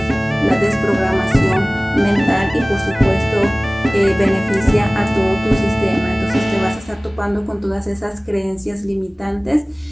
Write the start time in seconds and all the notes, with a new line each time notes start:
Already playing: A2 A3 A4
0.10 C#5, snare
0.30 D5, snare
0.51 E5, snare
0.72 C#5, snare
0.93 snare
1.13 D5, snare
1.31 F#5, concert bass drum, snare
1.36 E5
1.53 F#5 A5
1.76 snare
1.97 G5, snare
2.16 A5 B5, snare
2.50 A5 B5
2.59 G5, snare
2.91 A5
2.95 B4
3.01 A4, concert bass drum, snare
3.22 snare
3.43 C#5, snare
3.64 D5, snare
3.85 E5, snare
4.04 C#5 F#5, snare
4.25 C#5 E5, snare
4.47 B4, snare
4.57 B4 C#5
4.67 A4, concert bass drum, snare
5.09 snare
5.51 concert bass drum, snare
5.93 snare
6.30 A4 B4
6.35 snare, crash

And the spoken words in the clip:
la desprogramación mental y por supuesto eh, beneficia a todo tu sistema. Entonces te vas a estar topando con todas esas creencias limitantes